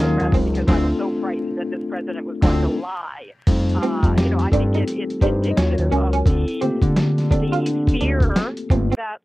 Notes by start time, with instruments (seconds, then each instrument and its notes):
Already playing: tine electric piano F#3, horn section G#3 F4
0.00 analog synth bass D#2, tine electric piano C#4 D#4 F4 A#4, horn section G#4
0.20 analog synth bass D#2, closed hi-hat
0.32 analog synth bass C#2, clean electric guitar C4, kick, open hi-hat
0.55 snare, closed hi-hat
0.67 analog synth bass D2, horn section D3 C4, tine electric piano A3 C4 D4 F4, kick, snare, crash
0.72 tine electric piano A4
2.42 analog synth bass D2, horn section D3 C4, tine electric piano A3 C4 D4 F4, kick, snare, crash
2.46 tine electric piano A4
3.47 analog synth bass F2, tine electric piano G3 A3 D#4, kick, closed hi-hat, crash
3.69 closed hi-hat
3.77 tine electric piano G4
3.82 tine electric piano A3 F4, clean electric guitar C4, closed hi-hat
4.03 analog synth bass F2, kick, closed hi-hat
4.18 tine electric piano C4 G4, muted clean electric guitar stroke, snare, closed hi-hat
4.39 snare, closed hi-hat
4.52 analog synth bass G2, tine electric piano C4 A4, clean electric guitar D4, kick, closed hi-hat
4.74 clean electric guitar D#4, closed hi-hat
4.88 closed hi-hat
5.10 closed hi-hat
5.21 analog synth bass G2, clean electric guitar D4, tine electric piano D#4 C5, kick, closed hi-hat
5.44 closed hi-hat
5.51 tine electric piano D#5
5.57 analog synth bass D#2, tine electric piano F#3 C#4 F4 F#4 C#5, muted clean electric guitar stroke, snare, closed hi-hat
5.78 analog synth bass D#2, closed hi-hat
5.91 analog synth bass C#2, clean electric guitar C#4, tine electric piano C#4 A#4, closed hi-hat
6.13 clean electric guitar C#4, closed hi-hat
6.26 analog synth bass D2, tine electric piano C4 A4, kick, closed hi-hat
6.48 closed hi-hat
6.61 analog synth bass D3, tine electric piano A3 A#3 C4 F4 G4, clean electric guitar C4, closed hi-hat
6.82 analog synth bass D3, kick, closed hi-hat
6.96 muted clean electric guitar stroke, snare, closed hi-hat
7.18 snare, closed hi-hat
7.31 tine electric piano C4 A4, clean electric guitar D4, kick, closed hi-hat
7.52 clean electric guitar F4, closed hi-hat
7.66 closed hi-hat
7.87 kick, closed hi-hat
8.01 analog synth bass D2, clean electric guitar D4, closed hi-hat
8.20 kick, closed hi-hat
8.36 muted clean electric guitar stroke, snare, closed hi-hat
8.57 closed hi-hat
8.70 analog synth bass G1, tine electric piano A3 A#3 F4, clean electric guitar C4, kick, closed hi-hat
8.92 clean electric guitar C4